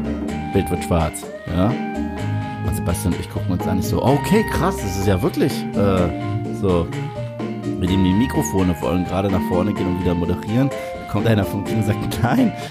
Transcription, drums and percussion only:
0.04 high bongo medium
0.04 high conga soft
0.04 low timbale medium
0.04 short guiro medium
0.21 low bongo medium
0.27 high bongo medium
0.27 high conga soft
0.27 high timbale medium
0.27 long guiro medium
0.27 claves medium
0.27 maracas medium
0.51 high bongo soft
0.51 high conga soft
0.51 high timbale medium
0.51 maracas soft
0.75 high bongo soft
0.75 high conga medium
0.75 high timbale medium
0.75 short guiro medium
0.75 maracas soft
0.99 high timbale medium
0.99 short guiro medium
0.99 claves medium
0.99 maracas medium
1.23 high bongo medium
1.23 high conga soft
1.23 long guiro medium
1.23 maracas medium
1.46 high bongo soft
1.46 high conga soft
1.46 high timbale medium
1.46 maracas soft
1.69 high bongo medium
1.69 low bongo medium
1.69 high conga medium
1.69 high timbale medium
1.69 short guiro medium
1.69 claves medium
1.69 maracas soft
1.94 high bongo soft
1.94 high conga medium
1.94 short guiro medium
1.94 maracas medium
2.17 high bongo medium
2.17 high conga soft
2.17 high timbale medium
2.17 long guiro medium
2.17 claves medium
2.17 maracas medium
2.41 high conga soft
2.41 high timbale medium
2.41 maracas soft
2.64 high bongo medium
2.64 high conga medium
2.64 short guiro medium
2.64 maracas soft
2.88 high bongo soft
2.88 high conga soft
2.88 high timbale medium
2.88 short guiro medium
2.88 maracas medium
3.11 high bongo medium
3.11 high conga soft
3.11 high timbale medium
3.11 long guiro medium
3.11 claves medium
3.11 maracas medium
3.36 high bongo soft
3.36 high conga soft
3.36 maracas soft
3.60 high bongo medium
3.60 low bongo medium
3.60 high conga medium
3.60 high timbale medium
3.60 short guiro medium
3.60 maracas soft
3.83 high bongo soft
3.83 short guiro medium
3.83 maracas medium
4.06 high bongo medium
4.06 high conga soft
4.06 high timbale medium
4.06 long guiro medium
4.06 claves medium
4.06 maracas medium
4.30 high bongo soft
4.30 high conga soft
4.30 high timbale medium
4.30 maracas soft
4.54 high bongo medium
4.54 high conga medium
4.54 high timbale medium
4.54 short guiro medium
4.54 maracas soft
4.77 high timbale medium
4.77 short guiro medium
4.77 claves medium
4.77 maracas medium
5.00 high bongo medium
5.00 high conga soft
5.00 long guiro medium
5.00 maracas medium
5.25 high bongo soft
5.25 high conga soft
5.25 high timbale medium
5.25 maracas soft
5.48 high bongo medium
5.48 low bongo medium
5.48 high conga medium
5.48 high timbale medium
5.48 short guiro medium
5.48 claves medium
5.48 maracas soft
5.72 high bongo soft
5.72 high conga medium
5.72 short guiro medium
5.72 maracas medium
5.96 high bongo medium
5.96 high timbale medium
5.96 long guiro medium
5.96 claves medium
5.96 maracas medium
6.21 high conga soft
6.21 high timbale medium
6.21 maracas soft
6.44 high bongo medium
6.44 high conga medium
6.44 short guiro medium
6.44 maracas soft
6.68 high bongo soft
6.68 high conga soft
6.68 high timbale medium
6.68 short guiro medium
6.68 maracas medium
6.92 high bongo medium
6.92 high conga soft
6.92 high timbale medium
6.92 long guiro medium
6.92 claves medium
6.92 maracas medium
7.16 high bongo soft
7.16 high conga soft
7.16 maracas soft
7.39 high bongo medium
7.39 low bongo medium
7.39 high conga medium
7.39 high timbale medium
7.39 short guiro medium
7.39 maracas soft
7.63 high bongo soft
7.63 low conga medium
7.63 short guiro medium
7.63 maracas medium
7.87 high bongo medium
7.87 high timbale medium
7.87 long guiro medium
7.87 claves medium
7.87 maracas medium
8.11 high bongo soft
8.11 high conga soft
8.11 high timbale medium
8.11 maracas soft
8.34 high bongo medium
8.34 high conga medium
8.34 high timbale medium
8.34 short guiro medium
8.34 maracas soft
8.57 high timbale medium
8.57 short guiro medium
8.57 claves medium
8.57 maracas medium
8.81 high bongo medium
8.81 high conga soft
8.81 long guiro medium
8.81 maracas medium
9.05 high bongo soft
9.05 high conga soft
9.05 high timbale medium
9.05 maracas soft
9.29 high bongo medium
9.29 low bongo medium
9.29 high conga medium
9.29 high timbale medium
9.29 short guiro medium
9.29 claves medium
9.29 maracas soft
9.52 high bongo soft
9.52 high conga medium
9.52 short guiro medium
9.52 maracas medium
9.76 high bongo medium
9.76 high conga soft
9.76 high timbale medium
9.76 long guiro medium
9.76 claves medium
9.76 maracas medium
10.00 high timbale medium
10.00 maracas soft
10.23 high bongo medium
10.23 high conga medium
10.23 short guiro medium
10.23 maracas soft
10.47 high bongo soft
10.47 high conga soft
10.47 high timbale medium
10.47 short guiro medium
10.47 maracas medium
10.71 high bongo medium
10.71 high conga soft
10.71 high timbale medium
10.71 long guiro medium
10.71 claves medium
10.71 maracas medium
10.94 high bongo soft
10.94 high conga soft
10.94 maracas soft
11.18 high bongo medium
11.18 low bongo medium
11.18 high conga medium
11.18 high timbale medium
11.18 low timbale medium
11.18 short guiro medium
11.18 maracas soft
11.42 high bongo soft
11.42 high conga soft
11.42 short guiro medium
11.42 maracas medium
11.66 high bongo medium
11.66 high timbale medium
11.66 long guiro medium
11.66 claves medium
11.66 maracas medium
11.89 high bongo soft
11.89 high conga soft
11.89 high timbale medium
11.89 maracas soft
12.13 high bongo medium
12.13 high conga medium
12.13 high timbale medium
12.13 short guiro medium
12.13 maracas soft
12.37 high timbale medium
12.37 short guiro medium
12.37 claves medium
12.37 maracas medium
12.60 high bongo medium
12.60 high conga soft
12.60 long guiro medium
12.60 maracas medium

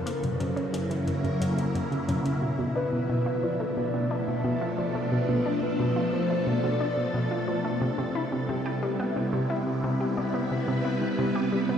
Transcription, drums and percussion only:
0.07 closed hi-hat medium
0.24 closed hi-hat soft
0.24 high tom medium
0.40 closed hi-hat soft
0.57 closed hi-hat soft
0.74 closed hi-hat medium
0.91 closed hi-hat soft
1.08 closed hi-hat soft
1.25 closed hi-hat soft
1.42 closed hi-hat medium
1.58 closed hi-hat soft
1.75 closed hi-hat soft
1.92 closed hi-hat soft
2.09 closed hi-hat medium
2.09 high tom soft
2.26 closed hi-hat soft

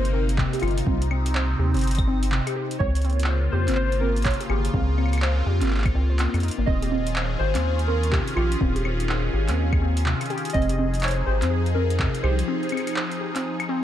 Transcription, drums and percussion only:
0.05 closed hi-hat soft
0.29 closed hi-hat medium
0.38 kick medium
0.38 clap loud
0.53 closed hi-hat medium
0.53 closed hi-hat soft
0.60 closed hi-hat soft
0.63 closed hi-hat soft
0.63 claves medium
0.68 closed hi-hat soft
0.71 closed hi-hat soft
0.78 closed hi-hat medium
0.87 kick loud
1.02 closed hi-hat medium
1.11 claves medium
1.26 closed hi-hat medium
1.35 clap loud
1.74 closed hi-hat soft
1.77 closed hi-hat soft
1.79 closed hi-hat soft
1.81 closed hi-hat soft
1.84 closed hi-hat soft
1.87 closed hi-hat medium
1.91 closed hi-hat medium
1.95 kick loud
1.95 closed hi-hat medium
1.95 claves medium
2.23 closed hi-hat medium
2.32 clap loud
2.47 closed hi-hat medium
2.47 claves soft
2.71 closed hi-hat medium
2.80 kick loud
2.95 closed hi-hat medium
2.95 closed hi-hat soft
3.02 closed hi-hat soft
3.05 closed hi-hat soft
3.10 closed hi-hat soft
3.13 closed hi-hat soft
3.20 closed hi-hat medium
3.24 clap loud
3.68 clap soft
3.68 closed hi-hat medium
3.70 clap soft
3.73 clap soft
3.75 clap medium
3.92 closed hi-hat soft
4.16 closed hi-hat soft
4.22 kick medium
4.22 clap loud
4.22 closed hi-hat soft
4.25 closed hi-hat soft
4.31 closed hi-hat medium
4.34 closed hi-hat medium
4.40 closed hi-hat medium
4.50 claves medium
4.65 closed hi-hat medium
4.74 kick loud
4.98 claves soft
5.06 claves soft
5.13 closed hi-hat medium
5.13 claves soft
5.18 claves medium
5.22 clap loud
5.61 clap soft
5.61 closed hi-hat medium
5.64 clap soft
5.66 clap soft
5.68 clap soft
5.71 clap soft
5.74 clap soft
5.78 clap medium
5.82 kick loud
5.82 clap medium
5.82 closed hi-hat soft
5.82 claves medium
6.19 clap loud
6.19 closed hi-hat medium
6.34 closed hi-hat soft
6.34 claves soft
6.40 closed hi-hat soft
6.43 closed hi-hat soft
6.48 closed hi-hat soft
6.51 closed hi-hat soft
6.67 kick loud
6.82 closed hi-hat medium
7.07 closed hi-hat medium
7.16 clap loud
7.55 clap medium
7.55 closed hi-hat medium
7.79 closed hi-hat soft
8.03 closed hi-hat medium
8.13 kick medium
8.13 clap loud
8.27 closed hi-hat medium
8.37 claves medium
8.52 closed hi-hat medium
8.61 kick loud
8.76 closed hi-hat medium
8.85 claves medium
9.00 closed hi-hat medium
9.09 clap loud
9.48 clap medium
9.48 closed hi-hat medium
9.73 kick loud
9.73 claves medium
9.97 closed hi-hat medium
10.06 clap loud
10.21 closed hi-hat medium
10.21 claves soft
10.26 closed hi-hat soft
10.30 closed hi-hat soft
10.38 closed hi-hat soft
10.45 closed hi-hat medium
10.50 closed hi-hat medium
10.54 kick loud
10.54 closed hi-hat soft
10.62 closed hi-hat soft
10.69 closed hi-hat medium
10.94 closed hi-hat soft
11.00 clap loud
11.00 closed hi-hat soft
11.03 closed hi-hat soft
11.08 closed hi-hat soft
11.11 closed hi-hat medium
11.42 clap medium
11.42 closed hi-hat medium
11.66 closed hi-hat soft
11.90 closed hi-hat medium
12.00 kick medium
12.00 clap loud
12.15 closed hi-hat medium
12.24 claves medium
12.39 closed hi-hat medium
12.63 closed hi-hat soft
12.69 closed hi-hat soft
12.69 claves medium
12.77 closed hi-hat soft
12.77 claves soft
12.80 claves soft
12.87 closed hi-hat medium
12.87 claves soft
12.93 clap loud
12.93 claves soft
13.11 closed hi-hat soft
13.36 clap medium
13.36 closed hi-hat medium
13.60 closed hi-hat soft
13.60 claves medium

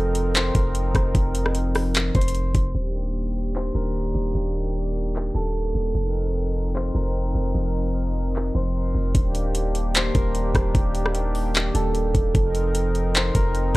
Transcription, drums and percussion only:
0.15 closed hi-hat medium
0.35 clap loud
0.35 closed hi-hat medium
0.55 kick loud
0.55 closed hi-hat medium
0.75 closed hi-hat medium
0.95 kick loud
0.95 cross-stick loud
0.95 closed hi-hat medium
1.15 kick loud
1.15 closed hi-hat medium
1.35 closed hi-hat medium
1.46 cross-stick loud
1.55 closed hi-hat medium
1.75 cross-stick loud
1.75 open hi-hat medium
1.95 clap loud
1.95 closed hi-hat medium
2.15 kick loud
2.15 closed hi-hat soft
2.21 closed hi-hat medium
2.28 closed hi-hat medium
2.35 closed hi-hat medium
2.55 kick loud
2.55 closed hi-hat medium
3.56 clap loud
4.95 open hi-hat medium
5.16 clap loud
6.76 clap loud
8.15 open hi-hat medium
8.36 clap loud
9.15 kick loud
9.15 closed hi-hat medium
9.35 closed hi-hat medium
9.55 closed hi-hat medium
9.75 closed hi-hat medium
9.95 clap loud
9.95 closed hi-hat medium
10.15 kick loud
10.15 closed hi-hat medium
10.35 closed hi-hat medium
10.55 kick medium
10.55 cross-stick loud
10.55 closed hi-hat medium
10.75 kick loud
10.75 closed hi-hat medium
10.95 closed hi-hat medium
11.06 cross-stick loud
11.15 closed hi-hat medium
11.35 open hi-hat medium
11.55 clap loud
11.55 closed hi-hat medium
11.75 closed hi-hat medium
11.95 closed hi-hat medium
12.15 kick loud
12.15 closed hi-hat medium
12.35 kick loud
12.35 closed hi-hat medium
12.55 closed hi-hat medium
12.75 closed hi-hat medium
12.95 closed hi-hat medium
13.15 clap loud
13.15 closed hi-hat medium
13.35 kick loud
13.35 closed hi-hat medium
13.55 closed hi-hat medium

